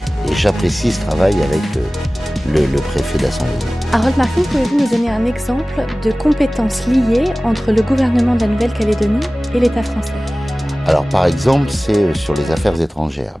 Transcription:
Already playing: F#5
0.07 G#1 G#3 F#4 G#4 B4 F#5 A#5, kick, closed hi-hat
0.18 G#4
0.27 A#4 A#5, closed hi-hat
0.38 B4, kick
0.48 F#4 G#5, closed hi-hat
0.59 G#4, closed hi-hat
0.69 A#4, kick, snare, closed hi-hat
0.80 B4 D#5
0.90 F#4, snare, closed hi-hat
1.01 G#4
1.11 A#4 G#5, closed hi-hat
1.22 B4
1.32 F#4, closed hi-hat
1.43 G#4, snare
1.52 G#2 G#3 G#4 A#4 B4 F#5 B5, open hi-hat
1.63 B4, snare
1.73 E1 E4 F#4 B4 D#5 F#5 G#5 A#5, kick, closed hi-hat
1.84 G#4
1.94 A#4, closed hi-hat
2.05 B4, kick
2.15 F#4 D#5, closed hi-hat
2.26 G#4, closed hi-hat
2.36 A#4, kick, snare, closed hi-hat
2.46 B4 C#5
2.56 F#4, snare, closed hi-hat
2.67 G#4 B4
2.77 A#4, closed hi-hat
2.88 B4
2.98 F#4 D#5, closed hi-hat
3.09 G#4
3.19 E1 E4 A#4 B4 D#5 F#5 G#5 B5, snare, open hi-hat
3.30 B4 D#5
3.40 E1 E4 F#4 B4 D#5 F#5 G#5 A#5, closed hi-hat
3.51 G#4
3.61 A#4 F#5, closed hi-hat
3.72 B4
3.81 F#4 G#5, closed hi-hat
3.92 G#4, closed hi-hat
4.02 A#4, snare, closed hi-hat
4.13 B4 A#5
4.23 F#4, snare, closed hi-hat
4.34 G#4, snare
4.44 E1 E4 A#4 B4 D#5 F#5 G#5 A#5, closed hi-hat
4.51 E1 E4 B4 D#5 F#5 G#5 C#6, snare
4.65 G#4, snare, closed hi-hat
4.76 A#4, snare
4.86 F#5, open hi-hat
4.93 snare
4.97 A#4
5.06 F#1 F#4 C#5 E5 G#5 A#5, closed hi-hat
5.27 closed hi-hat
5.48 C#5, closed hi-hat
5.59 closed hi-hat
5.69 closed hi-hat
5.80 B4
5.90 clap, closed hi-hat
6.01 A#4
6.11 closed hi-hat
6.31 C#5, closed hi-hat
6.53 closed hi-hat
6.63 C#5
6.73 closed hi-hat
6.94 E5, closed hi-hat
7.15 D#5, closed hi-hat
7.26 closed hi-hat
7.36 closed hi-hat
7.47 A#4
7.57 clap, closed hi-hat
7.77 D#5, closed hi-hat
7.98 closed hi-hat
8.19 closed hi-hat
8.40 C#2 C#4 G#4 B4 D#5 E5, closed hi-hat
8.61 closed hi-hat
8.82 E5, closed hi-hat
8.92 closed hi-hat
9.02 closed hi-hat
9.13 D#5
9.23 clap, closed hi-hat
9.34 C#5
9.44 closed hi-hat
9.65 E5, closed hi-hat
9.86 closed hi-hat
9.97 E5
10.06 closed hi-hat
10.27 G#5, closed hi-hat
10.48 F#5, closed hi-hat
10.59 closed hi-hat
10.69 closed hi-hat
10.80 D#5
10.90 clap, closed hi-hat
11.11 C#5, closed hi-hat
11.32 closed hi-hat
11.53 closed hi-hat
11.73 F#4 C#5 E5 G#5 A#5, kick, snare, closed hi-hat, riser
11.84 A#4
11.94 C#5, closed hi-hat
12.05 E5
12.15 F#4 C#5, kick, snare, closed hi-hat
12.26 A#4, closed hi-hat
12.36 C#5, closed hi-hat
12.47 B4 E5
12.57 F#4, kick, snare, closed hi-hat
12.68 A#4

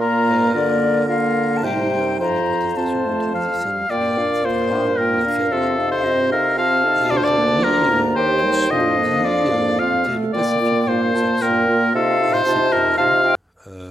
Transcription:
Already playing: A#2
0.00 A#3 F4 A#4 A#5
0.54 D3 A#3 F4 A#4 D5
1.08 A#3 F4 A#4 F5
1.57 A5
1.64 C3 G3 D#4 C5 G5
2.20 F2 F3 F4 C5 A#5
2.77 C4 F4 C5 A5
3.05 A3
3.34 F3 F5
3.62 G3
3.90 A#2 A#3 F4 D5 G5
4.17 D4 A#4 F5
4.45 A#3 F4 C5 F5
4.72 D4 A#4
4.98 A#3 F4 A#4 G5
5.25 D4 A#4 F5
5.51 C3 C4 F4 A4
5.78 D#4 A4
5.91 C5
6.04 C4 F4 D#5
6.30 D#4 A4 A#4 F5
6.57 C4 F4 F5 A5
6.83 D#4 A4
7.10 D2 D4 F4 D5
7.17 C5
7.24 D5
7.37 A#3 D4
7.63 D4 F4 A#4 A#5
7.90 A#3 D4
8.15 D#2 D#3 G4 C5 G5
8.43 G3 D#4
8.70 F2 D4 F4 D#5 F5
8.98 A#3 D4
9.24 D4 F4 D5
9.53 A#3 D4
9.79 C4 F4 F5
10.06 A3 A4
10.33 A#2 A#3 F4 D5 G5
10.61 A#3 F4
10.88 A#2 A#3 F4 C5 F5
11.15 A#3 F4 A5
11.41 A#2 A#3 F4 A#4 G5
11.68 A#3 F4
11.94 C3 D#4 F4 A4 F5
12.20 D#4 F4
12.33 C5
12.46 C3 D#4 F4 A5
12.72 D#4 F4 A#4
12.97 C3 D#4 F4 F5 A5
13.24 D#4 F4 G5

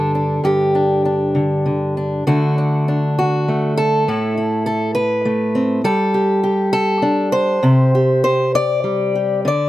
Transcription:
Already playing: G2 D3 D4 A4
0.15 D4
0.44 G2 G4
0.75 D4
1.05 D4
1.35 D3
1.66 D3
1.97 D4
2.27 D3 A3 D4 F#4
2.58 D4
2.88 D4
3.19 F#4
3.48 A3
3.77 A4
4.08 A2 E4
4.38 E4
4.66 A4
4.95 B4
5.25 A3
5.55 C4
5.84 G3 A4
6.14 G4
6.43 G4
6.73 A4
7.02 D4
7.32 C5
7.63 C3 G4
7.95 G4
8.24 C5
8.55 D5
8.84 G3
9.15 G4
9.45 D3 D5

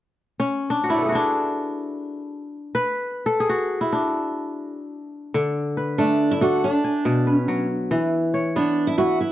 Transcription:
0.40 C#4
0.70 D4
0.84 F#4 F#5
0.89 E4 D5 E5
0.95 B4 C#5
1.02 G#4 A4
1.09 E4 F#4
1.15 D4
2.75 B4
3.26 A4
3.40 G#4
3.49 F#4
3.81 E4
3.92 D4
5.34 D3
5.77 B4
5.98 A3 D4
6.31 E4
6.41 D4 F#4 A4
6.64 D4
6.84 G#5
7.05 B2
7.27 B4
7.32 C#4
7.48 F#3
7.91 E3
8.34 C#5
8.56 B3 D4
8.87 E4
8.98 E4 F#4 B4
9.20 E4

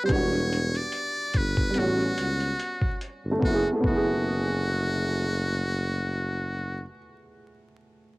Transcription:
0.03 G3 B3 C5
0.09 E1 D4 C#5, kick, closed hi-hat
0.15 F#4
0.53 closed hi-hat
0.75 D5, closed hi-hat
0.92 closed hi-hat
1.34 G1 B4, kick, closed hi-hat
1.57 kick
1.70 G3, closed hi-hat
1.74 A1 B3
1.79 C#4 F#4
2.18 C#2, closed hi-hat
2.40 closed hi-hat
2.60 closed hi-hat
2.82 kick
3.01 closed hi-hat
3.24 G1
3.31 A3
3.39 F#1 B3, kick
3.45 E4 F#4
3.55 G#4
3.73 A3
3.80 F#1 B3, kick
3.87 E4 F#4
3.96 G#4

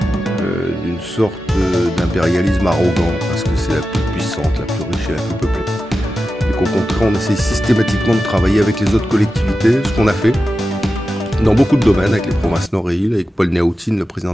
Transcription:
Already playing: A3 D4 F#4 C#5
0.01 A1, kick, closed hi-hat, mid tom
0.14 F#3, closed hi-hat, mid tom
0.26 A2 A3 B4, closed hi-hat, mid tom
0.38 D4, closed hi-hat, mid tom
1.49 A1 A3 C#4 E4 A4 C#5, kick, closed hi-hat, crash
1.61 A3, closed hi-hat
1.73 A2 C#4, open hi-hat
1.86 E4, closed hi-hat
1.98 A1, kick, snare, closed hi-hat
2.10 A3, closed hi-hat
2.22 A2 C#4 C#5, open hi-hat
2.35 E4, closed hi-hat
2.47 A1 C#5, kick, closed hi-hat
2.60 A3, closed hi-hat
2.71 A2 C#4 B4, open hi-hat
2.84 E4, open hi-hat
2.96 A1, kick, snare, closed hi-hat
3.09 A3, closed hi-hat
3.21 A2 C#4, open hi-hat
3.33 E4, closed hi-hat
3.45 A1 A4, kick, closed hi-hat
3.58 A3, kick, closed hi-hat
3.70 A2 C#4, open hi-hat
3.82 E4, closed hi-hat
3.95 A1, kick, snare, closed hi-hat
4.07 A3, closed hi-hat
4.19 A2 C#4, snare, open hi-hat
4.32 E4, closed hi-hat
4.44 A1, kick, closed hi-hat
4.56 A3, closed hi-hat
4.69 A2 C#4, open hi-hat
4.81 E4, closed hi-hat
4.93 A1, kick, snare, closed hi-hat
5.06 A3, closed hi-hat
5.18 A2 C#4, open hi-hat
5.30 E4, closed hi-hat
5.42 A1 A3 D4 F#4 A4 D5, kick, closed hi-hat
5.55 F#3, closed hi-hat
5.67 A2 A3, open hi-hat
5.79 D4, closed hi-hat
5.92 A1, kick, snare, closed hi-hat
6.04 F#3, closed hi-hat
6.16 A2 A3 B4, open hi-hat
6.29 D4, closed hi-hat
6.41 A1 B4, kick, closed hi-hat
6.53 F#3, closed hi-hat
6.65 A2 A3 A4, open hi-hat
6.78 D4, open hi-hat
6.90 A1, kick, snare, closed hi-hat
7.02 F#3, closed hi-hat
7.14 A2 A3, open hi-hat
7.27 D4, closed hi-hat
7.39 A1 D5, kick, closed hi-hat
7.51 F#3, kick, closed hi-hat
7.64 A2 A3, open hi-hat
7.76 D4, closed hi-hat
7.88 A1, kick, snare, closed hi-hat
8.01 F#3, closed hi-hat
8.13 A2 A3, snare, open hi-hat
8.25 D4, closed hi-hat
8.37 A1, kick, closed hi-hat
8.50 F#3, closed hi-hat
8.62 A2 A3, open hi-hat
8.74 D4, closed hi-hat
8.87 A1, kick, snare, closed hi-hat
8.99 F#3, closed hi-hat
9.11 A2 A3, open hi-hat
9.24 D4, closed hi-hat
9.35 G1 G3 B3 B4, kick, closed hi-hat
9.48 G3, closed hi-hat
9.60 G2 B3, open hi-hat
9.73 D4, closed hi-hat
9.85 G1, kick, snare, closed hi-hat
9.97 G3, closed hi-hat
10.09 G2 B3 A4, open hi-hat
10.22 D4, closed hi-hat
10.34 G1 G4, kick, closed hi-hat
10.46 G3, closed hi-hat
10.59 G2 B3, open hi-hat
10.71 D4, open hi-hat
10.83 G1 G4, kick, snare, closed hi-hat
10.96 G3, closed hi-hat
11.08 G2 B3, open hi-hat
11.20 D4, closed hi-hat
11.32 G1 C#4 A4, kick, closed hi-hat
11.45 G3, kick, closed hi-hat
11.57 G2 B3 B4, open hi-hat
11.70 D4, closed hi-hat
11.82 G1, kick, snare, closed hi-hat
11.94 G3, closed hi-hat
12.06 G2 B3, snare, open hi-hat
12.19 D4, closed hi-hat
12.31 G1, kick, closed hi-hat
12.43 G3, closed hi-hat
12.56 G2 B3, open hi-hat

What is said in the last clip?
euh, d'une sorte d'impérialisme arrogant parce que c'est la plus puissante, la plus riche et la plus peuplée. Mais qu'au contraire, on essaye systématiquement de travailler avec les autres collectivités, ce qu'on a fait dans beaucoup de domaines, avec les provinces nord et îles, avec Paul Néautine, le président